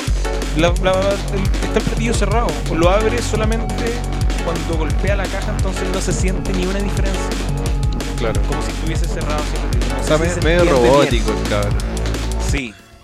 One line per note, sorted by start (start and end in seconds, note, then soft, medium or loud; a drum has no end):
0.07 0.58 F#1 medium
0.07 11.07 C#3 medium
0.07 11.07 A3 medium
0.07 5.57 F#4 medium
0.07 kick loud
0.07 closed hi-hat medium
0.07 crash medium
0.16 snare medium
0.25 0.39 C#4 medium
0.25 0.39 F#4 medium
0.25 0.39 A4 medium
0.25 snare soft
0.25 closed hi-hat medium
0.33 snare medium
0.42 snare loud
0.42 closed hi-hat medium
0.50 closed hi-hat soft
0.59 0.92 F#1 loud
0.59 closed hi-hat medium
0.68 kick loud
0.76 closed hi-hat medium
0.93 1.44 F#1 medium
0.93 closed hi-hat medium
0.93 open hi-hat medium
1.02 snare medium
1.02 snare soft
1.11 snare loud
1.11 closed hi-hat loud
1.11 closed hi-hat medium
1.19 snare medium
1.28 closed hi-hat medium
1.37 snare soft
1.45 1.96 F#1 loud
1.45 kick loud
1.45 closed hi-hat medium
1.54 snare soft
1.62 1.77 C#4 medium
1.62 1.77 F#4 medium
1.62 1.77 A4 medium
1.62 snare loud
1.62 closed hi-hat medium
1.71 closed hi-hat soft
1.80 snare loud
1.80 closed hi-hat medium
1.88 snare loud
1.88 closed hi-hat medium
1.97 2.47 F#1 loud
1.97 closed hi-hat soft
1.97 closed hi-hat medium
2.06 closed hi-hat medium
2.14 kick loud
2.14 snare loud
2.14 closed hi-hat medium
2.23 closed hi-hat soft
2.31 kick loud
2.31 closed hi-hat medium
2.49 2.82 F#1 loud
2.49 snare loud
2.49 closed hi-hat medium
2.49 closed hi-hat loud
2.66 snare soft
2.66 closed hi-hat medium
2.83 3.34 F#1 loud
2.83 kick loud
2.83 closed hi-hat medium
2.92 snare soft
3.00 3.15 C#4 medium
3.00 3.15 F#4 medium
3.00 3.15 A4 medium
3.00 snare soft
3.00 closed hi-hat medium
3.09 snare medium
3.18 snare loud
3.18 closed hi-hat medium
3.26 closed hi-hat soft
3.35 3.68 F#1 loud
3.35 closed hi-hat medium
3.44 kick loud
3.52 closed hi-hat medium
3.69 4.20 F#1 loud
3.69 closed hi-hat medium
3.69 open hi-hat medium
3.78 snare medium
3.78 snare soft
3.87 snare loud
3.87 closed hi-hat medium
3.87 closed hi-hat loud
3.95 snare medium
4.04 closed hi-hat medium
4.13 snare soft
4.21 4.72 F#1 loud
4.21 kick loud
4.21 closed hi-hat medium
4.30 snare soft
4.38 4.53 C#4 medium
4.38 4.53 F#4 medium
4.38 4.53 A4 medium
4.38 snare soft
4.38 closed hi-hat medium
4.47 snare soft
4.56 snare loud
4.56 closed hi-hat medium
4.73 4.89 F#1 medium
4.73 kick medium
4.73 closed hi-hat medium
4.90 5.41 F#1 loud
4.90 kick loud
4.90 closed hi-hat medium
4.99 snare soft
5.07 kick loud
5.07 closed hi-hat medium
5.25 snare loud
5.25 closed hi-hat medium
5.42 5.58 F#1 loud
5.42 snare soft
5.42 closed hi-hat medium
5.59 6.09 F#1 loud
5.59 11.09 G#4 medium
5.59 kick loud
5.59 closed hi-hat medium
5.68 snare soft
5.76 5.91 C#4 medium
5.76 5.91 F#4 medium
5.76 5.91 A4 medium
5.76 snare soft
5.76 closed hi-hat medium
5.85 snare medium
5.94 snare loud
5.94 closed hi-hat medium
6.02 closed hi-hat soft
6.11 6.44 F#1 medium
6.11 closed hi-hat medium
6.19 kick loud
6.28 closed hi-hat medium
6.45 6.96 F#1 medium
6.45 closed hi-hat medium
6.45 open hi-hat medium
6.54 snare medium
6.54 snare soft
6.63 snare loud
6.63 closed hi-hat medium
6.71 snare soft
6.80 closed hi-hat medium
6.88 snare soft
6.97 7.47 F#1 loud
6.97 kick loud
6.97 closed hi-hat medium
7.06 snare soft
7.14 7.29 C#4 medium
7.14 7.29 F#4 medium
7.14 7.29 A4 medium
7.14 snare loud
7.14 closed hi-hat medium
7.23 closed hi-hat soft
7.31 snare loud
7.31 closed hi-hat medium
7.40 snare loud
7.40 closed hi-hat medium
7.49 7.99 F#1 loud
7.49 closed hi-hat medium
7.49 closed hi-hat soft
7.57 closed hi-hat medium
7.66 kick loud
7.66 snare loud
7.66 closed hi-hat medium
7.75 closed hi-hat soft
7.83 kick loud
7.83 closed hi-hat medium
8.00 8.34 F#1 loud
8.00 snare loud
8.00 closed hi-hat medium
8.00 closed hi-hat loud
8.18 snare soft
8.18 closed hi-hat medium
8.35 8.85 F#1 loud
8.35 kick loud
8.35 closed hi-hat medium
8.44 snare soft
8.52 8.67 C#4 medium
8.52 8.67 F#4 medium
8.52 8.67 A4 medium
8.52 snare soft
8.52 closed hi-hat medium
8.61 snare medium
8.69 snare loud
8.69 closed hi-hat medium
8.78 closed hi-hat soft
8.87 9.20 F#1 loud
8.87 closed hi-hat medium
8.95 kick loud
9.04 closed hi-hat medium
9.21 9.71 F#1 medium
9.21 closed hi-hat medium
9.21 open hi-hat medium
9.30 snare medium
9.30 snare soft
9.38 snare loud
9.38 closed hi-hat loud
9.38 closed hi-hat medium
9.47 snare medium
9.56 snare loud
9.56 closed hi-hat medium
9.73 10.23 F#1 loud
9.73 kick loud
9.73 closed hi-hat medium
9.81 snare soft
9.81 snare loud
9.81 snare soft
9.81 closed hi-hat medium
9.90 10.05 C#4 medium
9.90 10.05 F#4 medium
9.90 10.05 A4 medium
9.90 closed hi-hat medium
9.99 closed hi-hat medium
10.07 snare loud
10.07 closed hi-hat loud
10.25 10.75 F#1 medium
10.25 kick medium
10.25 closed hi-hat medium
10.42 kick loud
10.42 snare loud
10.42 closed hi-hat medium
10.50 closed hi-hat soft
10.59 kick loud
10.59 snare medium
10.59 closed hi-hat medium
10.68 snare medium
10.76 10.92 A1 loud
10.76 snare loud
10.76 snare medium
10.76 closed hi-hat medium
10.76 closed hi-hat loud
10.85 snare medium
10.94 snare loud
10.94 snare medium
10.94 closed hi-hat medium
11.02 snare medium
11.02 snare loud
11.02 closed hi-hat medium
11.11 11.27 F#1 loud
11.11 12.58 C#3 medium
11.11 12.58 A3 medium
11.11 12.58 F#4 loud
11.11 12.58 F#4 medium
11.11 kick loud
11.11 closed hi-hat medium
11.11 crash loud
11.11 ride bell medium
11.18 12.58 A3 medium
11.18 snare medium
11.28 12.58 A1 medium
11.28 11.43 C#4 medium
11.28 11.43 F#4 medium
11.28 11.43 A4 medium
11.28 snare soft
11.28 closed hi-hat medium
11.28 closed hi-hat loud
11.37 snare medium
11.45 12.58 C#5 medium
11.45 snare loud
11.45 closed hi-hat medium
11.45 ride bell medium
11.54 closed hi-hat soft
11.63 closed hi-hat medium
11.63 closed hi-hat loud
11.71 kick loud
11.76 12.58 A5 medium
11.76 closed hi-hat medium
11.76 ride bell medium
11.97 closed hi-hat loud
11.97 open hi-hat medium
12.06 snare medium
12.06 snare soft
12.14 snare loud
12.14 closed hi-hat medium
12.14 ride bell medium
12.23 snare medium
12.31 closed hi-hat medium
12.31 closed hi-hat loud
12.40 snare soft
12.49 kick loud
12.49 closed hi-hat medium
12.49 ride bell medium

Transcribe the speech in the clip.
la- la- el- está el platillo cerrado. O lo abre solamente cuando golpea la caja, entonces no se siente ni una diferencia. Claro. Como si estuviese cerrado siempre. No sé Está si me- se medio bien. robótico el cabrón. Sí.